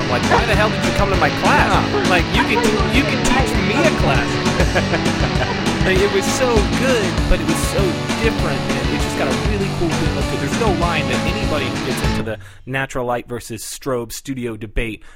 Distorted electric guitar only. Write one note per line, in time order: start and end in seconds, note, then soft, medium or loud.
0.07 0.22 G2 medium
0.07 0.22 D3 medium
0.07 0.21 G3 medium
0.22 0.37 G2 medium
0.22 0.37 D3 loud
0.22 0.38 G3 loud
0.38 0.54 G2 medium
0.38 0.53 D3 loud
0.38 0.53 G3 loud
0.54 0.67 G2 medium
0.54 0.68 D3 medium
0.54 0.68 G3 loud
0.69 0.83 G2 loud
0.69 0.82 D3 loud
0.69 0.82 G3 loud
0.83 0.97 G2 medium
0.83 0.97 D3 medium
0.83 0.98 G3 loud
0.98 1.12 G2 medium
0.98 1.12 D3 medium
0.98 1.13 G3 loud
1.14 1.28 A2 loud
1.14 1.27 E3 loud
1.14 1.28 A3 loud
1.28 1.41 A2 medium
1.28 1.42 E3 medium
1.28 1.43 A3 medium
1.43 1.57 A2 loud
1.43 1.57 E3 loud
1.43 1.57 A3 loud
1.57 1.72 A2 medium
1.57 1.72 E3 loud
1.57 1.74 A3 loud
1.73 1.88 A2 medium
1.73 1.88 E3 medium
1.73 1.88 A3 medium
1.89 2.03 A2 medium
1.89 2.03 E3 loud
1.89 2.04 A3 loud
2.04 2.18 A2 medium
2.04 2.18 E3 medium
2.04 2.18 A3 medium
2.18 2.34 A2 medium
2.18 2.34 E3 medium
2.18 2.35 A3 loud
2.34 2.49 D3 loud
2.34 2.48 A3 loud
2.34 2.48 D4 loud
2.48 2.62 D3 medium
2.48 2.62 A3 medium
2.48 2.63 D4 medium
2.63 2.77 D3 loud
2.63 2.77 A3 loud
2.63 2.77 D4 loud
2.77 2.93 D3 medium
2.77 2.94 A3 loud
2.77 2.95 D4 loud
2.94 3.09 D3 medium
2.94 3.08 A3 medium
2.94 3.09 D4 loud
3.09 3.22 D3 medium
3.09 3.23 A3 loud
3.09 3.25 D4 loud
3.24 3.40 D3 medium
3.24 3.39 A3 loud
3.24 3.40 D4 loud
3.40 3.53 D3 medium
3.40 3.54 A3 medium
3.40 3.54 D4 loud
3.54 3.70 D3 medium
3.54 3.71 A3 loud
3.54 3.70 D4 loud
3.71 3.85 D3 medium
3.71 3.85 A3 medium
3.71 3.87 D4 loud
3.86 4.02 D3 loud
3.86 4.02 A3 loud
3.86 4.01 D4 loud
4.02 4.15 D3 loud
4.02 4.16 A3 loud
4.02 4.16 D4 loud
4.16 4.30 D3 medium
4.16 4.30 A3 medium
4.16 4.29 D4 loud
4.30 4.44 D3 loud
4.30 4.44 A3 loud
4.30 4.44 D4 loud
4.45 4.60 D3 loud
4.45 4.60 A3 medium
4.45 4.60 D4 loud
4.60 4.76 G2 medium
4.60 4.75 D3 loud
4.60 4.75 G3 loud
4.76 4.91 G2 loud
4.76 4.91 D3 loud
4.76 4.92 G3 loud
4.92 5.06 G2 medium
4.92 5.05 D3 medium
4.92 5.05 G3 loud
5.06 5.19 G2 medium
5.06 5.20 D3 loud
5.06 5.20 G3 loud
5.20 5.34 G2 loud
5.20 5.34 D3 loud
5.20 5.34 G3 loud
5.35 5.49 G2 medium
5.35 5.50 D3 medium
5.35 5.50 G3 loud
5.50 5.65 G2 loud
5.50 5.65 D3 loud
5.50 5.64 G3 loud
5.65 5.79 G2 medium
5.65 5.80 D3 loud
5.65 5.80 G3 loud
5.80 5.95 G2 loud
5.80 5.95 D3 loud
5.80 5.96 G3 medium
5.96 6.12 A2 loud
5.96 6.12 E3 loud
5.96 6.11 A3 loud
6.12 6.25 A2 medium
6.12 6.25 E3 loud
6.12 6.25 A3 medium
6.26 6.41 A2 loud
6.26 6.40 E3 loud
6.26 6.39 A3 loud
6.41 6.55 A2 medium
6.41 6.56 E3 medium
6.41 6.56 A3 loud
6.56 6.72 A2 medium
6.56 6.72 E3 loud
6.56 6.71 A3 medium
6.72 6.87 A2 medium
6.72 6.87 E3 loud
6.72 6.87 A3 loud
6.88 7.02 A2 medium
6.88 7.02 E3 loud
6.88 7.02 A3 loud
7.03 7.16 A2 medium
7.03 7.17 E3 medium
7.03 7.16 A3 medium
7.17 7.47 D3 loud
7.17 7.48 A3 loud
7.17 7.48 D4 loud
7.47 7.63 D3 medium
7.47 7.63 A3 medium
7.47 7.63 D4 loud
7.63 7.77 D3 medium
7.63 7.78 A3 medium
7.63 7.79 D4 medium
7.78 8.08 D3 medium
7.78 8.08 A3 medium
7.78 8.09 D4 loud
8.09 8.23 D3 medium
8.09 8.23 A3 medium
8.09 8.23 D4 medium
8.24 8.38 D3 medium
8.24 8.38 A3 medium
8.24 8.40 D4 medium
8.39 8.68 D3 medium
8.39 8.69 A3 loud
8.39 8.70 D4 loud
8.69 8.84 D3 medium
8.69 8.84 A3 medium
8.69 8.83 D4 loud
8.84 8.99 D3 medium
8.84 8.99 A3 medium
8.84 9.00 D4 medium
9.00 9.30 D3 medium
9.00 9.30 A3 loud
9.00 9.30 D4 loud
9.31 9.44 D3 medium
9.31 9.45 A3 medium
9.31 9.45 D4 medium
9.45 9.61 G2 medium
9.45 9.60 D3 medium
9.45 9.59 G3 medium
9.60 9.91 G2 medium
9.60 9.91 D3 loud
9.60 9.90 G3 loud
9.91 10.05 G2 medium
9.91 10.06 D3 medium
9.91 10.07 G3 medium
10.06 10.22 G2 medium
10.06 10.21 D3 medium
10.06 10.20 G3 medium
10.22 10.53 G2 medium
10.22 10.53 D3 medium
10.22 10.52 G3 medium
10.53 10.66 G2 medium
10.53 10.66 D3 medium
10.53 10.67 G3 medium
10.67 10.81 G2 medium
10.67 10.81 D3 medium
10.67 10.82 G3 medium
10.82 11.11 A2 loud
10.82 11.12 E3 medium
10.82 11.12 A3 medium
11.12 11.27 A2 medium
11.12 11.27 E3 medium
11.12 11.26 A3 loud
11.27 11.41 A2 medium
11.27 11.41 E3 medium
11.27 11.42 A3 medium
11.42 11.73 A2 medium
11.42 11.73 E3 medium
11.42 11.74 A3 loud
11.74 11.89 A2 medium
11.74 11.88 E3 medium
11.74 11.88 A3 medium
11.89 12.02 A2 medium
11.89 12.03 E3 medium
11.89 12.03 A3 medium
12.03 12.16 A2 medium
12.03 12.16 E3 medium
12.03 12.16 A3 loud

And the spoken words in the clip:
I'm like, "Why the hell did you come to my class? Yeah. Like you could te- you you being could teach me a class." Like, it was so good, but it was so different, and it's just got a really cool, clean look to it. There's no line that anybody who gets into the natural light versus strobe studio debate